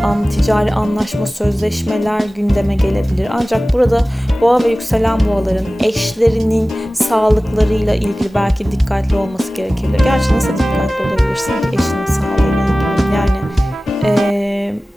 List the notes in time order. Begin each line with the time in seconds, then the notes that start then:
Already playing: F5
0.08 muted hollow-body jazz guitar stroke, open hi-hat, high conga, low conga
0.23 C#2 A#3 D#4 G#4 C5
0.37 C2 A#3 D4 E4 C5, kick, closed hi-hat, low conga
0.68 muted hollow-body jazz guitar stroke, closed hi-hat, muted conga, high conga
0.82 A#3 D4 E4 C5, closed hi-hat, high conga
0.97 muted hollow-body jazz guitar stroke, muted slap bass stroke, snare, closed hi-hat, muted conga
1.12 C3 A#3 D4 E4 D5, high conga
1.27 muted hollow-body jazz guitar stroke, closed hi-hat
1.43 C2, muted hollow-body jazz guitar stroke, high conga, low conga
1.58 E2, closed hi-hat, muted conga
1.73 muted hollow-body jazz guitar stroke
1.87 A#3 D4 E4 C5, closed hi-hat, muted conga
2.03 muted hollow-body jazz guitar stroke, high conga
2.18 muted hollow-body jazz guitar stroke, snare, closed hi-hat
2.48 C2 A#3 D4 E4 C5, kick, closed hi-hat, high conga, low conga
2.64 C#2, muted hollow-body jazz guitar stroke, closed hi-hat
2.79 C2 A#3 D4 E4 C5, kick, closed hi-hat, low conga
3.08 muted hollow-body jazz guitar stroke, closed hi-hat, muted conga, high conga
3.24 A#3 D4 E4 C5, closed hi-hat, high conga
3.38 muted slap bass stroke, muted hollow-body jazz guitar stroke, snare, closed hi-hat
3.53 C3 A#3 D4 E4 D5, high conga
3.69 muted hollow-body jazz guitar stroke, kick, closed hi-hat, muted conga
3.83 C2, muted hollow-body jazz guitar stroke, high conga, low conga
3.98 C2, kick, closed hi-hat, muted conga
4.14 muted hollow-body jazz guitar stroke
4.28 A#3 D4 E4 C5, kick, closed hi-hat, muted conga
4.44 muted hollow-body jazz guitar stroke, high conga
4.59 A#3 D4 E4 C5, snare, closed hi-hat, muted conga
4.89 A#1, muted hollow-body jazz guitar stroke, closed hi-hat, muted conga, high conga, low conga
5.05 B1 A#3 D4 E4 C5
5.19 A#1 A#3 D#4 G#4 C5, kick, closed hi-hat, low conga
5.49 muted hollow-body jazz guitar stroke, closed hi-hat, muted conga, high conga
5.65 A#3 D#4 G#4 C5, closed hi-hat, high conga
5.79 muted hollow-body jazz guitar stroke, muted slap bass stroke, snare, closed hi-hat
5.95 A#2 A#3 D#4 G#4 D5, high conga
6.10 muted hollow-body jazz guitar stroke, closed hi-hat, muted conga
6.25 C2, muted hollow-body jazz guitar stroke, high conga, low conga
6.40 D#2, closed hi-hat, muted conga
6.55 muted hollow-body jazz guitar stroke
6.69 A#3 D#4 G#4 C5, closed hi-hat, muted conga
6.85 muted hollow-body jazz guitar stroke, high conga
7.00 A#3 D#4 G#4 C5, snare, closed hi-hat
7.30 A#1, muted hollow-body jazz guitar stroke, kick, closed hi-hat, muted conga, high conga, low conga
7.45 B1 A#3 D#4 G#4 C5
7.59 A#1 A#3 D#4 G#4 C5, kick, closed hi-hat, muted conga, low conga
7.89 muted hollow-body jazz guitar stroke, closed hi-hat, high conga
8.04 A#3 D#4 G#4 C5, high conga
8.19 muted hollow-body jazz guitar stroke, muted slap bass stroke, snare, closed hi-hat
8.34 A#2 A#3 D#4 G#4 D5, high conga
8.49 muted hollow-body jazz guitar stroke, kick, closed hi-hat, muted conga
8.65 C2, muted hollow-body jazz guitar stroke, high conga, low conga
8.80 C2, kick, closed hi-hat
8.94 muted hollow-body jazz guitar stroke
9.09 A#3 D#4 G#4 C5, kick, closed hi-hat, muted conga
9.25 muted hollow-body jazz guitar stroke, high conga
9.39 A#3 D#4 G#4 C5, snare, closed hi-hat
9.69 A#1, muted hollow-body jazz guitar stroke, closed hi-hat, high conga, low conga
9.83 C#2 A#3 D#4 G#4 C5, closed hi-hat
9.97 C2 E3 G3 A#3 D4 E4 C5, kick, crash, low conga
10.28 C2 E3 G3 A#3 D4 G4, muted hollow-body jazz guitar stroke, kick, closed hi-hat, muted conga, high conga
10.43 A#3 D4 E4 A#4 C5, high conga
10.57 C2 G4 C5, muted hollow-body jazz guitar stroke, snare, clap, closed hi-hat
10.72 A#3 D4 E4 D5, high conga
10.88 C5, muted hollow-body jazz guitar stroke, closed hi-hat
11.02 muted hollow-body jazz guitar stroke, high conga, low conga
11.17 C3 A#4, kick, closed hi-hat
11.32 E4, muted hollow-body jazz guitar stroke
11.47 A#3 D4 E4 C5, muted slap bass stroke, open hi-hat, muted conga
11.62 C3 A#4, muted hollow-body jazz guitar stroke, high conga
11.77 E2 A#3 D4 E4 G4 C5, snare, clap, closed hi-hat, muted conga
12.08 C#2, muted hollow-body jazz guitar stroke, open hi-hat, muted conga, high conga
12.21 A#3 D4 E4 G4 C5
12.37 C2 E3 G3 A#3 D4 E4 C5, kick, closed hi-hat, low conga
12.53 G4
12.67 C2 E3 G3 A#3 D4, muted hollow-body jazz guitar stroke, closed hi-hat, high conga
12.81 A#3 D4 E4 C5, high conga
12.97 C2, muted hollow-body jazz guitar stroke, snare, clap, closed hi-hat, muted conga
13.11 A#3 D4 E4 D5, high conga
13.27 G4, muted hollow-body jazz guitar stroke, kick, closed hi-hat, muted conga
13.41 muted hollow-body jazz guitar stroke, high conga, low conga
13.57 C3 G4, kick, closed hi-hat
13.71 E4, muted hollow-body jazz guitar stroke
13.86 A#3 D4 E4 C5, muted slap bass stroke, open hi-hat, muted conga
14.01 C3 D#4, muted hollow-body jazz guitar stroke, high conga
14.15 A#3 D4 E4 G4 C5, snare, clap, closed hi-hat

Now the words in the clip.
an, ticari anlaşma, sözleşmeler gündeme gelebilir. Ancak burada boğa ve yükselen boğaların eşlerinin sağlıklarıyla ilgili belki dikkatli olması gerekebilir. Gerçi nasıl dikkatli olabilirsin ki eşinin sağlığıyla ilgili? Yani e,